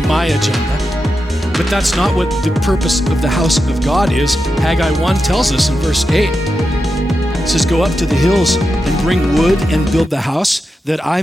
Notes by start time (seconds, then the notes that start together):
Already playing: G#4 F#5 B5
0.04 F#3 B3 D#4 F#4 G#4 F6, kick, closed hi-hat
0.17 closed hi-hat
0.29 G#2 G#4, open hi-hat
0.42 G#2 F#3 B3 D#4 G#4, clap, closed hi-hat
0.54 kick, clap, closed hi-hat
0.67 G#1, closed hi-hat
0.79 G#1 F#3 B3 D#4 G#4, open hi-hat
0.92 G#1, closed hi-hat
1.05 kick, closed hi-hat
1.17 closed hi-hat
1.30 D#2, open hi-hat
1.42 D#2 F#3 B3 D#4 G#4, closed hi-hat
1.55 kick, clap, closed hi-hat
1.68 clap, closed hi-hat
1.80 G#1, open hi-hat
1.93 G#1 F#3 B3 D#4 G#4, clap, closed hi-hat
2.06 G#3 B3 D#4 A#4 G#5 A#5 D#6, kick, closed hi-hat, mid tom
2.18 closed hi-hat
2.31 G#1, open hi-hat
2.43 G#2 G#3 B3 D#4 A#4, closed hi-hat
2.56 G#4, kick, closed hi-hat, mid tom
2.69 F#1, closed hi-hat
2.81 G#1 G#3 B3 D#4 A#4, open hi-hat
2.94 G#1, closed hi-hat
3.06 G#4, kick, closed hi-hat, mid tom
3.19 closed hi-hat
3.31 G#1 G#3 B3 D#4 A#4, open hi-hat
3.44 G#1, closed hi-hat
3.57 kick, closed hi-hat, mid tom
3.69 G#3 B3 D#4 A#4, closed hi-hat
3.82 G#1, open hi-hat
3.94 G#1, closed hi-hat
4.07 F3 C#4 D#4 G#4 A#4 F5 C#6, kick, closed hi-hat, mid tom
4.20 closed hi-hat
4.32 C#2, open hi-hat
4.45 G#1 F3 C#4 D#4 G#4, closed hi-hat
4.57 G#4, kick, closed hi-hat, mid tom
4.70 C#2, closed hi-hat
4.83 C#2 F3 C#4 D#4 G#4, open hi-hat
4.95 C#2, closed hi-hat
5.08 G#4, kick, closed hi-hat, mid tom
5.20 closed hi-hat
5.33 G#1 F3 C#4 D#4 G#4, open hi-hat
5.46 G#1, closed hi-hat
5.58 kick, closed hi-hat, mid tom
5.71 F3 C#4 D#4 G#4, closed hi-hat
5.83 C#2, open hi-hat
5.96 C#2, closed hi-hat
6.09 G#3 B3 D#4 G#4 A#4 A#5, kick, closed hi-hat, mid tom
6.21 closed hi-hat
6.34 G#1, open hi-hat, mid tom
6.46 G#2 G#3 B3 D#4 A#4, closed hi-hat
6.59 G#4, kick, closed hi-hat, mid tom
6.72 F#1, closed hi-hat
6.84 G#1 G#3 B3 D#4 A#4, open hi-hat, mid tom
6.97 G#1, closed hi-hat
7.10 G#4, kick, closed hi-hat, mid tom
7.22 closed hi-hat
7.35 G#1 G#3 B3 D#4 A#4, open hi-hat, mid tom
7.47 G#1, closed hi-hat
7.60 kick, closed hi-hat, mid tom
7.73 G#3 B3 D#4 A#4, closed hi-hat
7.85 G#1, open hi-hat, mid tom
7.98 G#1, closed hi-hat
8.11 F#3 A#3 D#4 F#4 A#4 D#5, kick, closed hi-hat, mid tom
8.23 closed hi-hat, mid tom
8.36 D#2, open hi-hat, mid tom
8.48 D#2 F#3 A#3 D#4 A#4, closed hi-hat, mid tom
8.61 G#4, kick, closed hi-hat, mid tom
8.74 D#1, closed hi-hat, mid tom
8.86 D#1 F#3 A#3 D#4 F#4 A#4, open hi-hat, mid tom
8.99 D#1, closed hi-hat, mid tom
9.11 kick, closed hi-hat, mid tom
9.24 closed hi-hat, mid tom
9.36 D#1 F#3 A#3 D#4 A#4, open hi-hat, mid tom
9.49 D#1, closed hi-hat, mid tom
9.62 kick, closed hi-hat, mid tom
9.74 F#3 A#3 D#4 A#4, closed hi-hat, mid tom
9.87 C#2, open hi-hat, mid tom
10.00 D#2, closed hi-hat, mid tom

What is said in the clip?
my agenda. But that's not what the purpose of the house of God is. Haggai 1 tells us in verse 8 it says, Go up to the hills and bring wood and build the house, that I